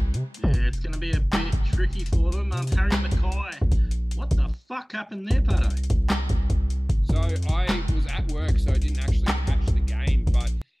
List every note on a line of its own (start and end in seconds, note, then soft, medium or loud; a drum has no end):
0.00 0.15 C2 loud
0.14 0.23 C3 loud
0.14 closed hi-hat medium
0.34 closed hi-hat medium
0.44 0.53 C3 loud
0.44 kick loud
0.54 1.11 F1 loud
0.54 kick loud
0.54 closed hi-hat medium
0.73 closed hi-hat medium
0.93 closed hi-hat medium
1.13 1.51 F1 loud
1.13 kick loud
1.13 closed hi-hat medium
1.33 snare loud
1.33 clap loud
1.33 closed hi-hat medium
1.52 1.72 F1 loud
1.52 kick loud
1.52 closed hi-hat medium
1.73 2.11 F1 loud
1.73 kick medium
1.73 closed hi-hat medium
1.93 closed hi-hat soft
1.99 closed hi-hat medium
2.06 closed hi-hat medium
2.13 2.54 C2 loud
2.13 kick loud
2.13 closed hi-hat medium
2.32 closed hi-hat medium
2.52 2.71 C3 loud
2.52 closed hi-hat medium
2.57 closed hi-hat medium
2.62 closed hi-hat medium
2.67 closed hi-hat medium
2.72 3.10 C2 loud
2.72 kick loud
2.72 closed hi-hat medium
2.92 snare loud
2.92 clap loud
2.92 closed hi-hat medium
3.11 3.41 C2 loud
3.11 kick loud
3.11 closed hi-hat medium
3.32 closed hi-hat medium
3.52 closed hi-hat medium
3.61 3.71 C2 loud
3.61 kick loud
3.71 4.29 A#1 loud
3.71 kick loud
3.71 closed hi-hat medium
3.91 closed hi-hat medium
4.11 closed hi-hat medium
4.31 4.51 A#1 loud
4.31 kick loud
4.31 closed hi-hat medium
5.30 5.50 C2 loud
5.30 kick loud
5.30 closed hi-hat medium
5.50 5.89 C2 loud
5.50 kick medium
5.50 closed hi-hat soft
5.57 closed hi-hat soft
5.64 closed hi-hat medium
5.70 closed hi-hat medium
5.77 closed hi-hat medium
5.84 closed hi-hat medium
5.90 6.28 C2 loud
5.90 kick loud
5.90 closed hi-hat medium
6.10 snare loud
6.10 clap loud
6.10 closed hi-hat medium
6.29 6.49 C2 loud
6.29 kick loud
6.29 closed hi-hat medium
6.50 6.88 C2 loud
6.50 kick medium
6.50 closed hi-hat medium
6.70 closed hi-hat medium
6.89 7.08 F1 loud
6.89 kick loud
6.89 closed hi-hat medium
7.09 7.47 F2 loud
7.09 kick medium
7.09 closed hi-hat soft
7.16 closed hi-hat soft
7.23 closed hi-hat medium
7.29 closed hi-hat medium
7.36 closed hi-hat medium
7.42 closed hi-hat medium
7.49 7.87 F1 loud
7.49 kick loud
7.49 closed hi-hat medium
7.69 snare loud
7.69 clap loud
7.69 closed hi-hat medium
7.88 8.17 F1 loud
7.88 kick loud
7.88 closed hi-hat medium
8.09 closed hi-hat medium
8.19 8.40 F1 loud
8.29 closed hi-hat medium
8.38 8.48 F2 loud
8.48 8.67 C2 loud
8.48 kick loud
8.48 closed hi-hat medium
8.68 9.06 C2 loud
8.68 kick medium
8.68 closed hi-hat soft
8.75 closed hi-hat soft
8.82 closed hi-hat medium
8.88 closed hi-hat medium
8.95 closed hi-hat medium
9.01 closed hi-hat medium
9.08 9.46 C2 loud
9.08 kick loud
9.08 closed hi-hat medium
9.28 snare loud
9.28 clap loud
9.28 closed hi-hat medium
9.47 9.67 C2 loud
9.47 kick loud
9.47 closed hi-hat medium
9.68 10.06 C2 loud
9.68 kick medium
9.68 closed hi-hat medium
9.88 closed hi-hat medium
10.07 10.26 A#1 loud
10.07 kick loud
10.07 closed hi-hat medium
10.27 10.58 A#1 loud
10.27 kick medium
10.27 closed hi-hat soft
10.34 closed hi-hat medium
10.40 closed hi-hat medium
10.47 closed hi-hat medium
10.57 10.62 G#1 medium